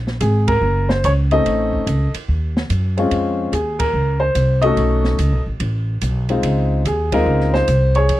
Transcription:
Already playing: upright bass A#1
0.07 snare
0.21 upright bass G#1, upright piano G#4, kick, hi-hat pedal, ride
0.48 upright piano A#4, kick, ride
0.61 upright bass F#1
0.89 upright piano C5, snare
1.04 upright bass C#2, upright piano C#5, kick, hi-hat pedal, ride
1.31 upright piano A3 C4 C#4 D#4 A4 D#5, ride
1.46 upright bass A1, kick, ride
1.73 kick
1.87 upright bass C#2, kick, hi-hat pedal, ride
2.14 muted upright bass stroke, ride
2.28 upright bass D#2, kick
2.57 snare
2.70 upright bass F#2, kick, hi-hat pedal, ride
2.97 upright piano G#3 C4 C#4 F4, ride
3.11 upright bass F2, kick, ride
3.52 upright bass D#2, upright piano G#4, kick, hi-hat pedal, ride
3.79 upright piano A#4, kick, ride
3.93 upright bass C#2
4.20 upright piano C5
4.35 upright bass C2, kick, hi-hat pedal, ride
4.62 upright piano A3 C#4 D#4 F#4 A4 D#5, ride
4.77 upright bass B1, kick, ride
5.04 snare
5.19 upright bass C#2, kick, hi-hat pedal, ride
5.32 upright bass B1
5.46 upright bass A1
5.60 upright bass A1, kick, ride
6.01 upright bass B1, kick, hi-hat pedal, ride
6.29 upright piano G#3 C4 D#4 F4, ride
6.43 upright bass C#2, kick, ride
6.85 upright bass D#2, upright piano G#4, kick, hi-hat pedal, ride
7.12 upright piano G#3 C4 D#4 F4 A#4, kick, ride
7.26 upright bass C#2
7.40 snare
7.54 upright piano C5, snare
7.68 upright bass C2, kick, hi-hat pedal, ride
7.95 upright piano G#4 C#5, ride
8.09 upright bass F2, kick, ride

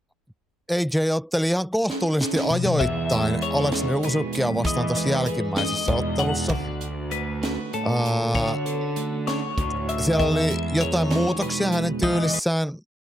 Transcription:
1.90 snare
2.21 snare
2.36 snare
2.50 mid tom
2.66 mid tom
2.80 picked electric bass E2, clean electric guitar E2 G#4 E5, kick, closed hi-hat
3.11 clean electric guitar G#3, closed hi-hat
3.42 clean electric guitar E3 G#4 C#5, closed hi-hat
3.72 clean electric guitar D#4, snare, closed hi-hat
4.03 clean electric guitar B2 G#3 B4, closed hi-hat
4.33 closed hi-hat
4.63 clean electric guitar E2 G#4 D#5, picked electric bass E3, kick, closed hi-hat
4.95 clean electric guitar G#3 B4, closed hi-hat
5.25 clean electric guitar E3 G#4, closed hi-hat
5.56 clean electric guitar D#4 D#5, snare, closed hi-hat
5.86 picked electric bass E2, clean electric guitar B2 G#3, kick, closed hi-hat
6.18 clean electric guitar F#5, closed hi-hat
6.49 picked electric bass D2, clean electric guitar D3 F#4 D5, kick, closed hi-hat
6.81 closed hi-hat
7.11 clean electric guitar A3 F#4 B4, closed hi-hat
7.42 clean electric guitar F#4, snare, closed hi-hat
7.73 clean electric guitar A2 C#4 A4, closed hi-hat
8.05 closed hi-hat
8.35 picked electric bass D3, clean electric guitar D3 F#4 C#5, kick, closed hi-hat
8.65 clean electric guitar B3 A4, closed hi-hat
8.81 clean electric guitar C#4
8.96 clean electric guitar A3 F#4, closed hi-hat
9.27 clean electric guitar F#4 C#5, snare, closed hi-hat
9.57 picked electric bass D2, clean electric guitar A2 C#4, kick, closed hi-hat
9.89 clean electric guitar E5, closed hi-hat
10.18 clean electric guitar E2 G#4 E5, picked electric bass E2, kick, closed hi-hat
10.50 clean electric guitar G#3, closed hi-hat
10.80 clean electric guitar E3 G#4 C#5, closed hi-hat
11.11 clean electric guitar D#4, snare, closed hi-hat
11.42 clean electric guitar B2 G#3 B4, closed hi-hat
11.72 closed hi-hat
12.03 clean electric guitar E2 G#4 D#5, picked electric bass E3, kick, closed hi-hat
12.33 clean electric guitar G#3 B4, closed hi-hat

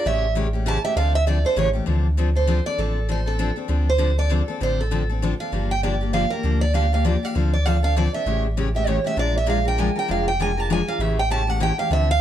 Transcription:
0.05 sub bass A1, steel-string acoustic guitar C#3 E3 A3 C#4 G4 E5
0.35 steel-string acoustic guitar C#3 E3 A3 C#4 G4
0.53 steel-string acoustic guitar A3 C#4 G4
0.66 steel-string acoustic guitar C#3 E3 A3 C#4 G4 A5
0.84 steel-string acoustic guitar A3 C#4 G4 E5
0.96 sub bass D2, steel-string acoustic guitar D3 F3 C4 D4 A4 F5
1.15 steel-string acoustic guitar E5
1.27 steel-string acoustic guitar D3 F3 C4 D4 A4 D5
1.45 steel-string acoustic guitar C4 D4 A4 C5
1.56 sub bass A1, steel-string acoustic guitar C#3 E3 A3 C#4 G4 C#5
1.73 steel-string acoustic guitar A3 C#4 G4
1.86 sub bass D2, steel-string acoustic guitar D3 F3 C4 D4 A4
2.17 steel-string acoustic guitar D3 F3 C4 D4 A4
2.35 steel-string acoustic guitar C4 D4 A4 C5
2.47 steel-string acoustic guitar D3 F3 C4 D4 A4
2.66 steel-string acoustic guitar C4 D4 A4 D5
2.78 sub bass A1, steel-string acoustic guitar D3 F3 C4 D4 A4
3.09 steel-string acoustic guitar D3 F3 C4 D4 A4 C5
3.26 steel-string acoustic guitar C4 D4 A4
3.39 steel-string acoustic guitar D3 F3 C4 D4 A4
3.56 steel-string acoustic guitar C4 D4 A4
3.68 sub bass D2, steel-string acoustic guitar D3 F3 C4 D4 A4
3.90 steel-string acoustic guitar C5
3.98 steel-string acoustic guitar D3 F3 C4 D4 A4
4.18 steel-string acoustic guitar C4 D4 A4 D5
4.30 steel-string acoustic guitar D3 F3 C4 D4 A4
4.48 steel-string acoustic guitar C4 D4 A4
4.60 sub bass A1, steel-string acoustic guitar D3 F3 C4 D4 A4 C5
4.81 steel-string acoustic guitar A4
4.91 steel-string acoustic guitar D3 F3 C4 D4 A4
5.10 steel-string acoustic guitar C4 D4 A4
5.22 steel-string acoustic guitar D3 F3 C4 D4 A4
5.40 steel-string acoustic guitar C4 D4 A4 F5
5.52 sub bass G1, steel-string acoustic guitar D3 F3 A#3 D4 G4
5.71 steel-string acoustic guitar G5
5.83 steel-string acoustic guitar D3 F3 A#3 D4 G4 D5
6.01 steel-string acoustic guitar A#3 D4 G4
6.13 steel-string acoustic guitar D3 F3 A#3 D4 G4 F5
6.30 steel-string acoustic guitar A#3 D4 G4 A#4
6.43 sub bass D2, steel-string acoustic guitar D3 F3 A#3 D4 G4
6.61 steel-string acoustic guitar D5
6.74 steel-string acoustic guitar D3 F3 A#3 D4 G4 F5
6.93 steel-string acoustic guitar A#3 D4 G4 F5
7.05 steel-string acoustic guitar D3 F3 A#3 D4 G4 D5
7.23 steel-string acoustic guitar A#3 D4 G4 F5
7.35 sub bass D2, steel-string acoustic guitar D3 F3 C4 D4 A4
7.54 steel-string acoustic guitar D5
7.66 steel-string acoustic guitar D3 F3 C4 D4 A4 F5
7.83 steel-string acoustic guitar C4 D4 A4 F5
7.96 steel-string acoustic guitar D3 F3 C4 D4 A4 D5
8.13 steel-string acoustic guitar C4 D4 A4 E5
8.26 sub bass A1, steel-string acoustic guitar C#3 E3 A3 C#4 G4
8.57 steel-string acoustic guitar C#3 E3 A3 C#4 G4
8.75 steel-string acoustic guitar A3 C#4 G4 E5
8.87 steel-string acoustic guitar C#3 E3 A3 C#4 G4 C#5
9.04 steel-string acoustic guitar A3 C#4 G4 E5
9.16 sub bass A#1, steel-string acoustic guitar F3 G#3 D4 F4 A#4 D5
9.37 steel-string acoustic guitar E5
9.46 steel-string acoustic guitar F3 G#3 D4 F4 A#4 F5
9.65 steel-string acoustic guitar D4 F4 A#4 G5
9.78 steel-string acoustic guitar F3 G#3 D4 F4 A#4 G#5
9.96 steel-string acoustic guitar D4 F4 A#4 G5
10.08 sub bass F1, steel-string acoustic guitar F3 G#3 D4 F4 A#4 F5
10.28 steel-string acoustic guitar G5
10.40 steel-string acoustic guitar F3 G#3 D4 F4 A#4 G#5
10.57 steel-string acoustic guitar D4 F4 A#4 A5
10.70 steel-string acoustic guitar F3 G#3 D4 F4 A#4 G#5
10.88 steel-string acoustic guitar D4 F4 A#4 F5
10.98 sub bass A1, steel-string acoustic guitar C#3 E3 A3 C#4 G4 E5
11.19 steel-string acoustic guitar G5
11.30 steel-string acoustic guitar C#3 E3 A3 C#4 G4 A5
11.47 steel-string acoustic guitar A3 C#4 G4 F#5
11.60 steel-string acoustic guitar C#3 E3 A3 C#4 G4 G5
11.78 steel-string acoustic guitar A3 C#4 G4 F5
11.90 sub bass D2, steel-string acoustic guitar D3 F3 C4 D4 A4 E5
12.11 steel-string acoustic guitar F5

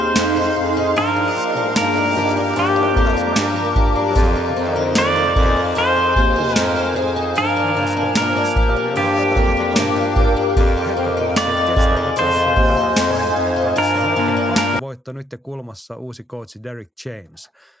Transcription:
Already playing: bass clarinet D#2, twelve-string acoustic guitar C4 D#4 G#4, ambient pad D#4 G#4 F5 C6, pedal steel guitar C5, synth texture F5
0.15 bass clarinet F2, twelve-string acoustic guitar C4, snare, ride, tambourine
0.36 twelve-string acoustic guitar D#4
0.56 bass clarinet F2, twelve-string acoustic guitar G#4
0.77 twelve-string acoustic guitar D#4
0.95 bass clarinet G2, twelve-string acoustic guitar F3, ambient pad A#4 A#5 D6, pedal steel guitar A#4, synth texture D5, ride
1.16 twelve-string acoustic guitar D4
1.36 twelve-string acoustic guitar A#3
1.57 twelve-string acoustic guitar D4
1.76 bass clarinet G2, twelve-string acoustic guitar A#3, pedal steel guitar A#4, snare, ride, tambourine
1.97 twelve-string acoustic guitar D4
2.16 bass clarinet G2, twelve-string acoustic guitar G4
2.37 twelve-string acoustic guitar D4
2.56 bass clarinet G2, twelve-string acoustic guitar F3, pedal steel guitar G4, ride
2.76 twelve-string acoustic guitar D4
2.96 bass clarinet F2, twelve-string acoustic guitar A#3, kick
3.17 twelve-string acoustic guitar D4
3.36 bass clarinet G2, twelve-string acoustic guitar A#3, snare, ride, tambourine
3.56 twelve-string acoustic guitar D4
3.76 bass clarinet G2, twelve-string acoustic guitar G4, kick
3.96 twelve-string acoustic guitar D4
4.15 bass clarinet F2, twelve-string acoustic guitar F3, synth texture A#4, ambient pad C5 F5 G#5, kick, ride
4.36 twelve-string acoustic guitar D#4
4.56 bass clarinet F2, twelve-string acoustic guitar C4
4.76 twelve-string acoustic guitar D#4
4.95 bass clarinet F2, twelve-string acoustic guitar C4, pedal steel guitar D5, snare, ride, tambourine
5.16 twelve-string acoustic guitar D#4
5.36 bass clarinet F2, twelve-string acoustic guitar G#4, kick
5.56 twelve-string acoustic guitar D#4
5.75 bass clarinet F2, twelve-string acoustic guitar F3, pedal steel guitar C5, ride
5.96 twelve-string acoustic guitar D#4
6.16 bass clarinet D#2, twelve-string acoustic guitar C4, kick
6.36 twelve-string acoustic guitar D#4
6.56 bass clarinet F2, twelve-string acoustic guitar C4, pedal steel guitar A#4, snare, ride, tambourine
6.76 twelve-string acoustic guitar D#4
6.96 bass clarinet F2, twelve-string acoustic guitar G#4
7.16 twelve-string acoustic guitar D#4
7.34 bass clarinet G2, twelve-string acoustic guitar F3, ambient pad A#4 F5 G5 D6, pedal steel guitar A#4, ride
7.57 twelve-string acoustic guitar D4
7.75 bass clarinet G2, twelve-string acoustic guitar A#3
7.97 twelve-string acoustic guitar D4
8.15 bass clarinet G2, twelve-string acoustic guitar A#3, pedal steel guitar A#4, synth texture F5, snare, ride, tambourine
8.37 twelve-string acoustic guitar D4
8.56 twelve-string acoustic guitar G4, kick
8.76 twelve-string acoustic guitar D4
8.96 bass clarinet G2, twelve-string acoustic guitar F3, pedal steel guitar G4, ride
9.17 twelve-string acoustic guitar D4
9.36 bass clarinet F2, twelve-string acoustic guitar A#3, kick
9.57 twelve-string acoustic guitar D4
9.76 bass clarinet G2, twelve-string acoustic guitar A#3, snare, ride, tambourine
9.96 twelve-string acoustic guitar D4
10.16 bass clarinet G2, twelve-string acoustic guitar G4, kick
10.37 twelve-string acoustic guitar D4
10.55 bass clarinet F2, twelve-string acoustic guitar F3, ambient pad C5 G#5, kick, ride
10.77 twelve-string acoustic guitar D#4
10.96 bass clarinet F2, twelve-string acoustic guitar C4
11.17 twelve-string acoustic guitar D#4
11.36 bass clarinet F2, twelve-string acoustic guitar C4, pedal steel guitar D5, snare, ride, tambourine
11.57 twelve-string acoustic guitar D#4
11.75 bass clarinet F2, twelve-string acoustic guitar G#4, synth texture G#5, kick
11.97 twelve-string acoustic guitar D#4
12.02 synth texture C6
12.16 bass clarinet F2, twelve-string acoustic guitar F3, pedal steel guitar C5, ride
12.36 twelve-string acoustic guitar D#4
12.56 bass clarinet D#2, twelve-string acoustic guitar C4, kick
12.77 twelve-string acoustic guitar D#4
12.96 bass clarinet F2, twelve-string acoustic guitar C4, snare, ride, tambourine
13.16 twelve-string acoustic guitar D#4
13.36 bass clarinet F2, twelve-string acoustic guitar G#4
13.56 twelve-string acoustic guitar D#4
13.75 bass clarinet G2, twelve-string acoustic guitar F3, ambient pad A#4 G5 D6, pedal steel guitar A#4, ride
13.96 twelve-string acoustic guitar D4
14.16 bass clarinet G2, twelve-string acoustic guitar A#3
14.37 twelve-string acoustic guitar D4
14.56 bass clarinet G2, twelve-string acoustic guitar A#3, pedal steel guitar A#4, snare, ride, tambourine
14.76 twelve-string acoustic guitar D4

